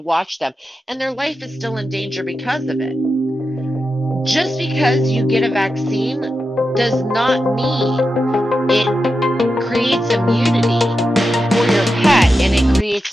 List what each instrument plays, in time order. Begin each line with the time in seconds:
0.93 analog synth pad C3 C4 D#4 G4, closed hi-hat
1.28 closed hi-hat
1.45 closed hi-hat
1.63 closed hi-hat
1.98 closed hi-hat
2.16 closed hi-hat
2.34 closed hi-hat
2.51 closed hi-hat
2.69 closed hi-hat
2.87 closed hi-hat
3.04 closed hi-hat
3.40 closed hi-hat
3.57 closed hi-hat
3.75 closed hi-hat
4.10 closed hi-hat
4.28 closed hi-hat
4.46 closed hi-hat
4.81 closed hi-hat
4.98 closed hi-hat
5.16 closed hi-hat
5.34 closed hi-hat
5.52 closed hi-hat
5.69 closed hi-hat
5.87 closed hi-hat
6.22 closed hi-hat
6.40 closed hi-hat
6.57 analog synth pad C4 F4 G#4, synth arpeggio sound C5, closed hi-hat
6.75 synth arpeggio sound G#4
6.92 synth arpeggio sound C4, closed hi-hat
7.10 synth arpeggio sound C6, closed hi-hat
7.28 synth arpeggio sound C4, closed hi-hat
7.46 synth arpeggio sound C5
7.63 synth arpeggio sound C4, closed hi-hat
7.81 synth arpeggio sound G#4, closed hi-hat
7.98 synth arpeggio sound C5, closed hi-hat
8.16 synth arpeggio sound C4, closed hi-hat
8.34 synth arpeggio sound G#4, closed hi-hat
8.51 synth arpeggio sound C5, closed hi-hat
8.69 synth arpeggio sound C5, closed hi-hat
8.87 synth arpeggio sound G#4
9.04 synth arpeggio sound C4, closed hi-hat
9.22 synth arpeggio sound C6, closed hi-hat
9.39 analog synth pad A#2 A#3 D4, synth arpeggio sound A#3, closed hi-hat
9.57 synth arpeggio sound A#4
9.75 synth arpeggio sound A#3, closed hi-hat
9.92 synth arpeggio sound F4, closed hi-hat
10.10 synth arpeggio sound A#4, closed hi-hat
10.28 synth arpeggio sound A#3
10.45 synth arpeggio sound F4, closed hi-hat
10.63 synth arpeggio sound A#4, closed hi-hat
10.81 synth arpeggio sound A#4, closed hi-hat
10.98 synth arpeggio sound F4, closed hi-hat
11.16 synth arpeggio sound A#3, snare, closed hi-hat
11.34 synth arpeggio sound A#5, closed hi-hat
11.51 synth arpeggio sound A#3, snare, closed hi-hat
11.69 synth arpeggio sound A#4, snare
11.87 synth arpeggio sound A#3, closed hi-hat
12.04 synth arpeggio sound F4, snare, closed hi-hat
12.22 detuned saw bass C2, analog synth pad C3 C4 D#4 G4, synth arpeggio sound C4, kick, closed hi-hat, crash
12.40 synth arpeggio sound C5, closed hi-hat
12.57 synth arpeggio sound C4, closed hi-hat
12.75 synth arpeggio sound G4, closed hi-hat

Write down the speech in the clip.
watch them, and their life is still in danger because of it Just because you get a vaccine does not mean it creates immunity for your pet and it creates